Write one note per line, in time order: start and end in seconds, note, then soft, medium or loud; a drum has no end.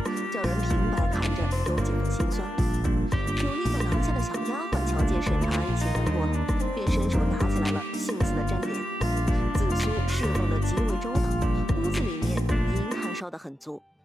0.05 0.24 G3 medium
0.05 0.24 A#3 medium
0.05 0.24 D4 medium
0.05 0.24 F4 medium
0.05 0.46 G4 loud
0.05 cross-stick medium
0.05 shaker medium
0.17 shaker medium
0.43 0.88 A#1 medium
0.43 0.64 G3 medium
0.43 0.64 A#3 medium
0.43 0.64 D4 medium
0.43 0.64 F4 medium
0.43 1.15 F4 loud
0.43 cross-stick loud
0.43 open hi-hat medium
0.43 shaker soft
0.59 shaker medium
0.70 0.91 G3 loud
0.70 0.91 A#3 medium
0.70 0.91 D4 medium
0.70 0.91 F4 loud
0.70 kick loud
0.70 shaker medium
0.97 1.33 F1 medium
0.97 kick loud
0.97 cross-stick medium
0.97 shaker medium
1.13 1.31 G3 medium
1.13 1.31 A#3 medium
1.13 1.31 D4 medium
1.13 1.51 D4 loud
1.13 1.31 F4 medium
1.13 shaker medium
1.24 clap medium
1.24 shaker medium
1.40 1.62 F1 medium
1.51 1.64 C4 medium
1.51 open hi-hat medium
1.51 shaker medium
1.66 1.76 D2 medium
1.66 cross-stick loud
1.66 shaker medium
1.77 2.13 G1 loud
1.77 1.98 G3 loud
1.77 1.98 A#3 medium
1.77 2.34 A#3 medium
1.77 1.98 D4 medium
1.77 1.98 F4 loud
1.77 cross-stick loud
1.77 shaker medium
2.05 shaker medium
2.20 2.38 G3 medium
2.20 2.38 A#3 medium
2.20 2.38 D4 medium
2.20 2.38 F4 medium
2.20 kick medium
2.20 cross-stick medium
2.20 shaker medium
2.31 2.86 D4 medium
2.31 shaker medium
2.58 3.03 A#1 medium
2.58 2.78 G3 medium
2.58 2.79 A#3 medium
2.58 2.79 D4 medium
2.58 2.79 F4 medium
2.58 kick medium
2.58 open hi-hat medium
2.58 shaker soft
2.74 shaker medium
2.84 3.05 G3 medium
2.84 3.05 A#3 medium
2.84 3.05 D4 medium
2.84 3.05 F4 loud
2.84 kick loud
2.84 shaker medium
3.11 3.47 G1 loud
3.11 3.95 G4 loud
3.11 kick loud
3.11 cross-stick medium
3.11 shaker medium
3.27 3.45 G3 medium
3.27 3.45 A#3 medium
3.27 3.45 D4 medium
3.27 3.45 F4 medium
3.27 shaker medium
3.39 clap medium
3.39 shaker medium
3.65 4.23 A#1 loud
3.65 3.85 A3 medium
3.65 3.86 A#3 medium
3.65 3.86 D4 medium
3.65 3.86 F4 medium
3.65 open hi-hat medium
3.65 shaker medium
3.80 cross-stick loud
3.80 shaker medium
3.92 4.12 A3 medium
3.92 4.12 A#3 medium
3.92 4.13 D4 medium
3.92 4.13 F4 loud
3.92 4.37 F4 loud
3.92 kick loud
3.92 cross-stick loud
3.92 shaker medium
4.19 shaker medium
4.34 4.52 A3 medium
4.34 4.52 A#3 medium
4.34 4.52 D4 medium
4.34 4.53 F4 medium
4.34 4.75 G4 loud
4.34 cross-stick loud
4.34 shaker medium
4.45 shaker medium
4.72 5.17 C2 medium
4.72 4.93 A3 medium
4.72 4.93 A#3 medium
4.72 4.93 D4 medium
4.72 4.93 F4 medium
4.72 5.02 F4 loud
4.72 cross-stick loud
4.72 open hi-hat medium
4.72 shaker soft
4.88 shaker medium
4.99 5.20 A3 medium
4.99 5.20 A#3 medium
4.99 5.20 D4 medium
4.99 5.44 D4 loud
4.99 5.20 F4 loud
4.99 kick loud
4.99 shaker medium
5.26 5.61 D2 loud
5.26 kick loud
5.26 cross-stick medium
5.26 shaker medium
5.41 5.59 A3 medium
5.41 5.59 A#3 medium
5.41 5.60 D4 medium
5.41 5.60 F4 medium
5.41 5.80 F4 loud
5.41 shaker medium
5.53 clap loud
5.53 shaker medium
5.68 5.91 A#1 medium
5.80 6.36 D#4 loud
5.80 open hi-hat medium
5.80 shaker medium
5.95 6.04 A#1 medium
5.95 cross-stick loud
5.95 shaker medium
6.06 6.41 D#2 loud
6.06 6.27 G3 medium
6.06 6.27 A#3 medium
6.06 6.27 D4 medium
6.06 6.27 D#4 loud
6.06 cross-stick loud
6.06 shaker medium
6.33 6.63 D4 medium
6.33 shaker medium
6.49 6.67 G3 medium
6.49 6.67 A#3 medium
6.49 6.67 D4 medium
6.49 6.67 D#4 medium
6.49 kick medium
6.49 cross-stick medium
6.49 shaker medium
6.60 7.16 C4 medium
6.60 shaker medium
6.86 7.31 F2 loud
6.86 7.07 G3 medium
6.86 7.07 A#3 medium
6.86 7.07 D4 medium
6.86 7.07 D#4 medium
6.86 kick medium
6.86 open hi-hat medium
6.86 shaker soft
7.02 shaker medium
7.13 7.34 G3 loud
7.13 7.34 A#3 medium
7.13 7.43 A#3 medium
7.13 7.34 D4 medium
7.13 7.34 D#4 loud
7.13 kick loud
7.13 shaker medium
7.40 7.76 G2 medium
7.40 7.94 G4 loud
7.40 kick loud
7.40 cross-stick medium
7.40 shaker medium
7.55 7.74 G3 medium
7.55 7.74 A#3 medium
7.55 7.74 D4 medium
7.55 7.74 D#4 medium
7.55 shaker medium
7.67 clap medium
7.67 shaker medium
7.93 8.14 G3 medium
7.93 8.14 A#3 medium
7.93 8.14 D4 medium
7.93 8.14 D#4 medium
7.93 open hi-hat medium
7.93 shaker medium
8.09 cross-stick loud
8.09 shaker medium
8.20 8.56 G1 loud
8.20 8.41 G3 medium
8.20 8.41 A#3 medium
8.20 8.41 D4 medium
8.20 8.41 F4 loud
8.20 8.66 F4 loud
8.20 kick loud
8.20 cross-stick loud
8.20 shaker medium
8.48 shaker medium
8.62 8.81 G3 medium
8.62 8.81 A#3 medium
8.62 8.81 D4 medium
8.62 8.81 F4 medium
8.62 9.04 G4 loud
8.62 cross-stick medium
8.62 shaker medium
8.74 shaker medium
9.00 9.45 A#1 medium
9.00 9.21 G3 medium
9.00 9.21 A#3 medium
9.00 9.21 D4 medium
9.00 9.22 F4 medium
9.00 9.30 F4 loud
9.00 cross-stick loud
9.00 open hi-hat medium
9.00 shaker medium
9.17 shaker medium
9.27 9.48 G3 medium
9.27 9.48 A#3 medium
9.27 9.48 D4 medium
9.27 9.71 D4 loud
9.27 9.48 F4 loud
9.27 kick loud
9.27 shaker medium
9.55 9.90 F1 medium
9.55 kick loud
9.55 cross-stick medium
9.55 shaker medium
9.70 9.88 G3 medium
9.70 9.88 A#3 medium
9.70 9.88 D4 medium
9.70 9.88 F4 medium
9.70 10.06 F4 loud
9.70 shaker medium
9.81 clap loud
9.81 shaker medium
9.97 10.19 F1 medium
10.08 10.64 G4 loud
10.08 open hi-hat medium
10.08 shaker medium
10.23 10.33 D2 medium
10.23 cross-stick loud
10.23 shaker medium
10.35 10.70 G1 loud
10.35 10.55 G3 medium
10.35 10.55 A#3 medium
10.35 10.55 D4 medium
10.35 10.55 F4 loud
10.35 cross-stick loud
10.35 shaker medium
10.62 10.91 D4 medium
10.62 shaker medium
10.77 10.95 G3 medium
10.77 10.95 A#3 medium
10.77 10.95 D4 medium
10.77 10.95 F4 medium
10.77 kick medium
10.77 cross-stick medium
10.77 shaker medium
10.88 11.45 F4 loud
10.88 shaker medium
11.15 11.60 A#1 medium
11.15 11.35 G3 medium
11.15 11.36 A#3 medium
11.15 11.36 D4 medium
11.15 11.36 F4 medium
11.15 kick medium
11.15 open hi-hat medium
11.15 shaker soft
11.31 shaker medium
11.41 11.62 G3 loud
11.41 11.62 A#3 medium
11.41 11.62 D4 medium
11.41 11.62 F4 loud
11.41 12.23 G4 medium
11.41 kick medium
11.41 shaker medium
11.69 12.04 G1 loud
11.69 kick medium
11.69 cross-stick medium
11.69 shaker medium
11.84 12.02 G3 medium
11.84 12.02 A#3 medium
11.84 12.02 D4 medium
11.84 12.03 F4 medium
11.84 shaker medium
11.96 clap loud
11.96 shaker medium
12.22 12.80 A#1 loud
12.22 12.42 A3 medium
12.22 12.43 A#3 medium
12.22 12.43 D4 medium
12.22 12.43 F4 medium
12.22 open hi-hat medium
12.22 shaker medium
12.37 cross-stick loud
12.37 shaker medium
12.49 12.69 A3 medium
12.49 12.70 A#3 medium
12.49 12.70 D4 medium
12.49 12.94 D4 loud
12.49 12.70 F4 loud
12.49 kick loud
12.49 cross-stick medium
12.49 shaker medium
12.76 shaker medium
12.91 13.09 A3 medium
12.91 13.10 A#3 medium
12.91 13.10 D4 medium
12.91 13.10 F4 medium
12.91 13.20 G4 loud
12.91 cross-stick medium
12.91 shaker medium
13.02 shaker medium